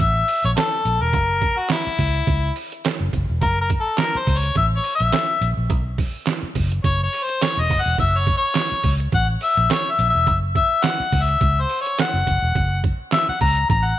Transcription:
0.00 A1 E5
0.28 open hi-hat
0.44 A#1 C#5, closed hi-hat
0.56 A4, snare, clap, closed hi-hat, tambourine
0.85 A#1, closed hi-hat
1.00 E1 A#4
1.13 F#1, kick, closed hi-hat
1.42 kick, closed hi-hat
1.58 F#4
1.70 E4, snare, clap, closed hi-hat, tambourine
1.87 muted fingered electric bass stroke
1.99 C#2, kick, open hi-hat
2.15 closed hi-hat
2.27 C#2, kick, closed hi-hat
2.56 open hi-hat
2.72 closed hi-hat
2.84 snare, clap, closed hi-hat, tambourine
3.00 F#1
3.13 F#1, kick, closed hi-hat
3.29 E1
3.42 F#1 A#4, kick, closed hi-hat
3.61 A#4
3.70 kick, closed hi-hat
3.80 A4
3.98 A#4, snare, clap, closed hi-hat, tambourine
4.15 C5, muted fingered electric bass stroke
4.27 C#2, kick, open hi-hat
4.38 C#5
4.43 closed hi-hat
4.55 A1 E5, kick, closed hi-hat
4.76 C#5
4.84 open hi-hat
4.95 E5
5.00 A#1, closed hi-hat
5.12 snare, clap, closed hi-hat, tambourine
5.41 A#1, closed hi-hat
5.57 A#1
5.70 B1, kick, closed hi-hat
5.98 kick, open hi-hat
6.27 snare, clap, closed hi-hat, tambourine
6.43 muted fingered electric bass stroke
6.55 F#1, kick, open hi-hat
6.72 closed hi-hat
6.84 F#1 C#5, kick, closed hi-hat
7.03 C#5
7.13 open hi-hat
7.23 C5
7.29 closed hi-hat
7.41 C#5, snare, clap, closed hi-hat, tambourine
7.57 E1 D#5
7.70 F#1, kick, open hi-hat
7.81 F#5
7.86 E1
7.98 F#1 E5, kick, closed hi-hat
8.18 C#5
8.27 kick, closed hi-hat
8.37 C#5
8.55 snare, clap, closed hi-hat, tambourine
8.72 muted fingered electric bass stroke
8.83 C#2, kick, open hi-hat
9.00 closed hi-hat
9.12 A1 F#5, kick, closed hi-hat
9.41 E5, open hi-hat
9.57 A#1, closed hi-hat
9.70 C#5, snare, clap, closed hi-hat, tambourine
9.91 E5
9.99 A#1, closed hi-hat
10.09 E5
10.15 E1
10.27 F#1, kick, closed hi-hat
10.55 E5, kick, closed hi-hat
10.84 F#5, snare, clap, closed hi-hat, tambourine
11.00 muted fingered electric bass stroke
11.12 C#2, kick, open hi-hat
11.23 E5
11.29 closed hi-hat
11.41 C#2, kick, closed hi-hat
11.61 C5
11.70 open hi-hat
11.81 C#5
11.86 closed hi-hat
11.98 F#5, snare, clap, closed hi-hat, tambourine
12.14 F#1
12.27 F#1, kick, closed hi-hat
12.42 E1
12.55 F#1, kick, closed hi-hat
12.84 kick, closed hi-hat
13.12 E5, snare, clap, closed hi-hat, tambourine
13.29 F#5, muted fingered electric bass stroke
13.41 C#2 A#5, kick, open hi-hat
13.57 closed hi-hat
13.70 A1 A#5, kick, closed hi-hat
13.86 F#5

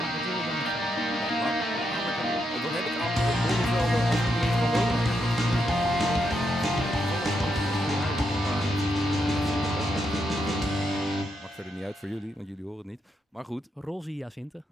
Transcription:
0.03 D#3 A#3 D#4
0.19 D#3 A#3 D#4
0.34 D#3 A#3 D#4
0.51 D#3 A#3 D#4
0.66 D#3 G3 A#3 D#4 G4
0.82 D#3 A#3 D#4
0.97 D#3 A#3 D#4
1.14 D#3 A#3 D#4
1.29 D#3 A#3 D#4 A#4
1.44 D#3 A#3 D#4
1.60 D#3 A3 A#3 D#4 A4
1.76 D#3 G3 A#3 D#4 G4
1.91 D#3 A#3 D#4
2.08 D#3 A#3 D#4
2.22 D#3 A#3 D#4 F4
2.39 D#3 A#3 D#4
2.54 D#3 A#3 D#4
2.70 D#3 A#3 D#4
2.85 D#3 A#3 D#4
3.01 A#2 F3 A#3 F4
3.16 A#1 A#2 F3 A#3 F4, kick, crash
3.29 A#1 A#2 F4
3.34 F3 G3 A#3 G4
3.48 A#1 A#2 F3 A3 A#3 A4, snare, open hi-hat
3.64 A#1 A#2 F3 A#3 A#4, kick
3.80 A#1 A#2 F3 A#3, kick, open hi-hat
3.95 A#1 A#2 F3 A#3
4.11 A#1 A#2 F3 A#3 C4 C5, snare, open hi-hat
4.27 A#2 F3 A#3, kick
4.42 A#1 A#2 F3 A#3 A#4, kick, open hi-hat
4.60 A#2 F3 A#3
4.74 A#1 A#2 F3 A#3, snare, open hi-hat
4.90 A#1 A#2 F3 A#3, kick
5.05 A#1 A#2 F3 A#3, kick, open hi-hat
5.21 A#1 A#2 F3 A#3
5.37 A#1 A#2 F3 A#3, snare, open hi-hat
5.53 A#2 F3 A#3, kick
5.68 F1 F2 C3 F3 F4, kick, open hi-hat
5.84 F1 F2 C3 F3
6.00 F1 F2 C3 F3, snare, open hi-hat
6.15 F1 F2 C3 F3, kick
6.24 G4
6.31 F1 F2 C3 F3 A3 A4, kick, open hi-hat
6.47 F1 F2 C3 F3
6.62 F1 F2 C3 F3 F4, snare, open hi-hat
6.78 F2 C3 F3 G3 G4, kick
6.93 G1 G2 D3 G3, kick, open hi-hat
7.10 G2 D3 G3
7.25 G1 G2 D3 G3, snare, open hi-hat
7.40 G1 G2 D3 G3, kick
7.56 G1 G2 D3 G3, kick, open hi-hat
7.72 G1 G2 D3 G3
7.87 G1 G2 D3 G3, snare
8.02 G2 D3 G3, floor tom
8.18 G1 G2 D3, kick, crash
8.23 G3
8.34 floor tom
8.44 snare
8.52 floor tom
8.60 snare
8.68 floor tom
8.78 snare
8.84 floor tom
8.95 snare
9.02 floor tom
9.11 snare
9.18 floor tom
9.28 snare
9.35 floor tom
9.45 snare
9.53 floor tom
9.63 snare
9.69 floor tom
9.80 snare
9.87 floor tom
9.96 snare
10.04 floor tom
10.13 snare
10.20 floor tom
10.30 snare
10.38 floor tom
10.47 snare
10.62 kick, crash

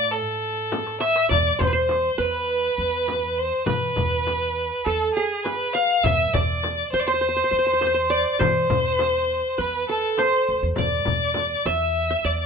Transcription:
Already playing: A2 D5
0.11 A4
0.42 darbuka ka
0.57 darbuka ka
0.72 darbuka tek, frame drum
0.87 darbuka ka
1.00 E5, darbuka tek
1.16 darbuka ka
1.29 E2 D5, frame drum, darbuka dum
1.46 darbuka ka
1.59 E2 C5, darbuka dum, frame drum
1.67 B4
1.73 C5, darbuka ka
1.89 darbuka tek, frame drum
2.18 E2 B4, darbuka ka
2.78 E2
3.08 darbuka tek, frame drum
3.38 C5
3.53 darbuka ka
3.66 E3 B4, frame drum, darbuka dum
3.83 darbuka ka
3.96 E2, frame drum, darbuka dum
4.13 darbuka ka
4.27 darbuka tek, frame drum
4.57 darbuka ka
4.85 E2 A4
5.14 G#4
5.44 B4, darbuka tek, frame drum
5.60 darbuka ka
5.73 F5
5.90 darbuka ka
6.03 E2 E5, frame drum, darbuka dum
6.19 darbuka ka
6.34 E2 D5, frame drum, darbuka dum
6.50 darbuka ka
6.63 darbuka tek, frame drum
6.92 E2 C5, darbuka ka
7.00 D5
7.07 C5
7.14 C5
7.21 C5
7.29 C5
7.36 C5
7.44 C5
7.51 E2 C5
7.59 C5
7.66 C5
7.73 C5
7.81 C5, darbuka tek, frame drum
7.87 C5
7.94 C5
8.10 D5
8.26 darbuka ka
8.34 D5
8.39 E3 C5, frame drum, darbuka dum
8.56 darbuka ka
8.70 E2, frame drum, darbuka dum
8.86 darbuka ka
8.99 darbuka tek, frame drum
9.30 darbuka ka
9.58 E2 B4, darbuka ka
9.89 A4
10.04 darbuka ka
10.18 C5, darbuka tek, frame drum
10.33 darbuka ka
10.49 D2
10.63 E2
10.76 E2 D5, frame drum, darbuka dum
10.92 darbuka ka
11.05 E2, frame drum, darbuka dum
11.21 darbuka ka
11.34 darbuka tek, frame drum
11.65 E2 E5, darbuka ka
12.10 E5
12.25 E2 D5

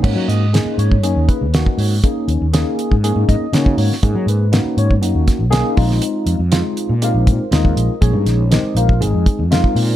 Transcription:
0.02 G#2 A#3 C#4 D#4 F#4 C#5, kick, crash
0.16 F#3
0.28 G#2 D#5, closed hi-hat
0.53 A#3 C#4 D#4 G#4, snare, closed hi-hat
0.65 muted fretless electric bass stroke
0.74 G#2 C5
0.79 C#5, closed hi-hat
0.92 kick
1.03 F#2 A#3 C#4 D#4 G#4, closed hi-hat
1.16 D#2
1.28 B4, kick, closed hi-hat
1.41 D#2
1.54 A#3 C#4 D#4 F#4, snare, closed hi-hat
1.66 kick
1.78 G#2 C#5, open hi-hat
2.03 A#3 C#4 D#4 G#4, kick, closed hi-hat
2.28 D#2, closed hi-hat
2.41 D#2
2.53 A#3 C#4 D#4 G#4, snare, closed hi-hat
2.79 closed hi-hat
2.91 G#2, kick
3.03 A#3 C#4 D#4 G#4 C#5, closed hi-hat
3.16 G#2
3.28 G#2 D#5, kick, closed hi-hat
3.40 muted fretless electric bass stroke
3.53 C#3 A#3 C#4 D#4 F#4, snare, closed hi-hat
3.66 kick
3.77 G#2 C#5, open hi-hat
3.92 snare
4.02 G#2 A#3 C#4 D#4 G#4, kick, closed hi-hat
4.15 F#3
4.26 G#2 B4, closed hi-hat
4.52 A#3 C#4 D#4 F#4, snare, closed hi-hat
4.65 muted fretless electric bass stroke
4.77 G#2 C#5, closed hi-hat
4.91 kick
5.01 F#2 A#3 C#4 D#4 F#4, closed hi-hat
5.15 D#2
5.28 kick, snare, closed hi-hat
5.39 B1
5.50 A#3 C#4 D#4 G#4, snare, closed hi-hat
5.76 A#1 G#3 C4 D#4 F4, kick, open hi-hat
5.91 snare
6.02 closed hi-hat
6.26 F2, closed hi-hat
6.39 F2
6.51 G#3 C4 D#4 F4, snare, closed hi-hat
6.77 closed hi-hat
6.89 A#2
7.02 G#3 C4 D#4 F4 G4 A#4 C5 F5, closed hi-hat
7.14 A#1
7.27 A#2, kick, closed hi-hat
7.40 muted fretless electric bass stroke
7.51 D#2 G#3 C4 D#4 F4 A#4 C5 D#5, snare, closed hi-hat
7.65 kick
7.76 A#1, closed hi-hat
8.01 A#1 G#3 A#3 C#4 D#4 G#4 C#5, kick, closed hi-hat
8.13 G2
8.25 A#1, snare, closed hi-hat
8.50 G#3 C4 D#4 G4 A#4 C5 D#5, snare, closed hi-hat
8.63 muted fretless electric bass stroke
8.75 A#1 F4 A#4 C5 F5, closed hi-hat
8.89 kick
9.00 G#1 G#3 C4 D#4 G#4, closed hi-hat
9.14 F2
9.26 muted fretless electric bass stroke, kick, closed hi-hat
9.39 F2
9.51 G#3 C4 D#4 F4 A#4 C5 F5, snare, closed hi-hat
9.64 kick
9.75 A#2, open hi-hat

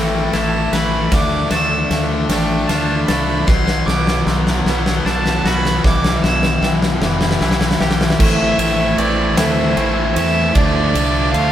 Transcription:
Already playing: A1 A2 E3 A3 C4 A4 B4 E5 G5 A5
0.32 A1 A2 E3 A3 E4 A5, snare, ride
0.72 A1 A2 E3 A3 B4 E5 B5, snare, ride
1.11 D2 D3 A3 D4 A4 D5 F5 A5 D6, kick, snare, ride
1.51 D2 D3 A3 D4 E6, snare, ride
1.90 D2 A3 F5, snare, ride
2.29 A1 D3 A3 D4 D5 G5, snare, ride
2.68 D2 D3 A3 D4 F4 A5, snare, ride
3.06 C2 D3 A3 D4 A4 F5 B5, snare, ride
3.46 B1 B2 F#3 B3 F#4 D5 F#5 C6, kick, snare
3.68 snare
3.86 B1 B2 F#3 B3 D6, snare
4.07 snare
4.26 B1 F#3 C6, snare
4.47 snare
4.65 B1 B2 F#3 B3 B4 F#5, snare
4.86 snare
5.05 B1 B2 F#3 B3 D4 A5, snare
5.26 snare
5.44 B1 B2 F#3 B3 F#4 F#5 B5, snare
5.65 snare
5.82 B1 E2 B2 E3 G4 E5 G5 D6, kick, snare
6.04 snare
6.23 B1 E2 B2 E3 B3 E6, snare
6.43 snare
6.62 B1 E3 G5, snare
6.82 snare
7.01 F1 E2 B2 E3 B3 E5, snare
7.21 snare
7.31 snare
7.40 B1 E2 B2 E3 E4, snare
7.51 snare
7.61 snare
7.71 snare
7.79 B1 E2 B2 E3 G4 G5, snare
7.91 snare
8.01 snare
8.10 snare
8.18 A1 A2 E3 A3 C4 E4 A4 E5 A5 B5, kick, crash
8.57 A1 A3 C4 E4, ride
8.97 A1 E3 A3 C4 E4 B4 D5, ride
9.36 D2 A2 E3 A3 C4 E4 A4 C5, snare, ride
9.75 A1 E3 A3 C4 E4, ride
10.15 E2 A3 C4 E4 E5, ride
10.54 D2 D3 F3 A3 D4 F4 D5 D6, kick, ride
10.93 C2 F3 A3 D4, ride
11.31 D2 D3 F3 F5, ride
11.36 A3 D4

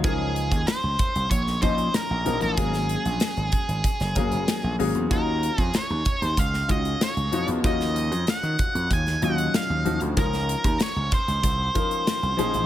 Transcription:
0.04 C#2 F3 C#4 D#4 G#4 A#4, kick, closed hi-hat
0.36 closed hi-hat
0.52 D#2, kick, closed hi-hat
0.67 C5, snare, closed hi-hat
0.83 C#2
0.99 kick, closed hi-hat
1.15 C2, closed hi-hat
1.31 A#1 C#5, kick, closed hi-hat
1.47 snare
1.62 A#1 F3 C#4 D#4 C5 D#5, kick, closed hi-hat
1.78 closed hi-hat
1.94 A#4, snare, closed hi-hat
2.10 A#1
2.25 A#1 F3 C#4 D#4 A#4, closed hi-hat
2.41 A1 G#4, closed hi-hat
2.57 G#1 F#3 A#3 C#4 G#4, kick, closed hi-hat
2.74 snare, closed hi-hat
2.89 closed hi-hat
3.05 A#1, closed hi-hat
3.20 snare, closed hi-hat
3.37 G#1, closed hi-hat
3.52 kick, closed hi-hat
3.68 G#1, closed hi-hat
3.84 kick, closed hi-hat
4.00 F#1, snare, closed hi-hat
4.15 F#1 F#3 A#3 C#4 G#4, kick, closed hi-hat
4.32 F#1, closed hi-hat
4.48 snare, closed hi-hat
4.64 A#1
4.79 G#1 F#3 A#3 C#4 G#4, open hi-hat
4.95 E2, closed hi-hat
5.10 D#2 C#4 D#4 F4 F#4 A#4, kick, closed hi-hat
5.43 closed hi-hat
5.58 F2 G#4, kick, closed hi-hat
5.74 C#5, snare, closed hi-hat
5.90 D#2
6.05 kick, closed hi-hat
6.21 D#2 C5, closed hi-hat
6.37 C#2 F5, kick, closed hi-hat
6.54 snare
6.68 C#2 C#4 D#4 F4 F#4 D#5, kick, closed hi-hat
6.85 closed hi-hat
7.01 C#5, snare, closed hi-hat
7.16 C#2, closed hi-hat
7.32 F2 F3 C#4 D#4 F#4, closed hi-hat
7.48 E2, closed hi-hat
7.63 D#2 C#4 D#4 F4 F#4 D#5, kick, closed hi-hat
7.81 snare, closed hi-hat
7.96 closed hi-hat
8.11 F2, closed hi-hat
8.27 F#5, muted slap bass stroke, snare, closed hi-hat
8.43 D#3, closed hi-hat
8.59 kick, closed hi-hat
8.75 F2, closed hi-hat
8.91 D#2 G#5, kick, closed hi-hat
9.07 snare, closed hi-hat
9.21 D#2 F#3 C#4 D#4 F4 F#5, closed hi-hat
9.29 F#4
9.38 closed hi-hat
9.54 F5, snare, closed hi-hat
9.70 D#2
9.85 D#2 F3 C#4 D#4 F#4, closed hi-hat
10.01 D2, closed hi-hat
10.16 C#2 F3 C#4 D#4 A#4, kick, closed hi-hat
10.33 snare, closed hi-hat
10.49 closed hi-hat
10.64 D#2, kick, closed hi-hat
10.79 C#5, snare, closed hi-hat
10.96 C#2
11.11 C5, kick, closed hi-hat
11.28 C#2, closed hi-hat
11.43 C2, kick, closed hi-hat
11.74 F3 C#4 D#4 A#4, kick, closed hi-hat
11.91 closed hi-hat
12.07 snare, closed hi-hat
12.23 C2, closed hi-hat
12.37 A#1 F3 C#4 D#4 G#4, closed hi-hat
12.54 A1, closed hi-hat

